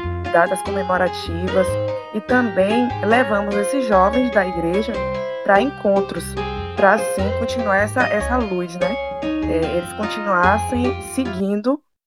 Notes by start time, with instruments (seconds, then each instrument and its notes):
Already playing: nylon-string guitar F4
0.03 upright bass F2
0.25 cuban tres F4, nylon-string guitar F4
0.46 nylon-string guitar G#4
0.65 upright bass F2, cuban tres C4, nylon-string guitar G#4
0.96 upright bass F2
1.06 cuban tres G#4
1.20 nylon-string guitar G4
1.26 upright bass F2
1.47 cuban tres D#4, nylon-string guitar C5
1.67 upright bass G#2, cuban tres C4
1.88 cuban tres D#4
2.04 nylon-string guitar A#4
2.28 upright bass G#2, cuban tres G4, nylon-string guitar A#4
2.59 upright bass G#2
2.70 nylon-string guitar G#4, cuban tres C5
2.89 upright bass G#2, cuban tres G4
3.10 cuban tres C#4, nylon-string guitar A#4
3.30 upright bass C#2
3.51 cuban tres F4, nylon-string guitar C5
3.91 upright bass C#2, cuban tres C#4
4.13 nylon-string guitar C#5
4.22 upright bass C#2
4.32 cuban tres G#4
4.53 upright bass C#2
4.74 cuban tres E4, nylon-string guitar C#5
4.93 upright bass C2, cuban tres C4, nylon-string guitar C5
5.14 cuban tres E4
5.54 upright bass C2, cuban tres G4, nylon-string guitar G4
5.85 upright bass C2
5.96 nylon-string guitar G4, cuban tres C5
6.15 upright bass C2, cuban tres G4
6.37 cuban tres C4, nylon-string guitar G#4
6.56 upright bass F2
6.77 cuban tres F4, nylon-string guitar G#4
6.98 nylon-string guitar C5
7.18 upright bass F2, cuban tres C4, nylon-string guitar C5
7.48 upright bass F2
7.59 cuban tres G4
7.75 upright bass G#2, nylon-string guitar A#4
8.00 cuban tres F4, nylon-string guitar D#5
8.20 upright bass C#2, cuban tres C#4
8.40 cuban tres F4
8.81 upright bass C#2, cuban tres G#4, nylon-string guitar C#5
9.11 upright bass C#2
9.22 nylon-string guitar D#4, cuban tres C#5
9.41 upright bass D#2, cuban tres G#4
9.62 cuban tres C4, nylon-string guitar F4
9.82 upright bass F2
10.03 cuban tres D#4, nylon-string guitar F4
10.43 upright bass F2, cuban tres C4, nylon-string guitar G#4
10.73 upright bass F2
10.84 cuban tres F4, nylon-string guitar G4
11.04 upright bass F2
11.25 cuban tres E4, nylon-string guitar F4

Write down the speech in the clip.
datas comemorativas, e também levamos esses jovens da igreja para encontros, para assim continuar essa, essa luz, né? É, eles continuassem seguindo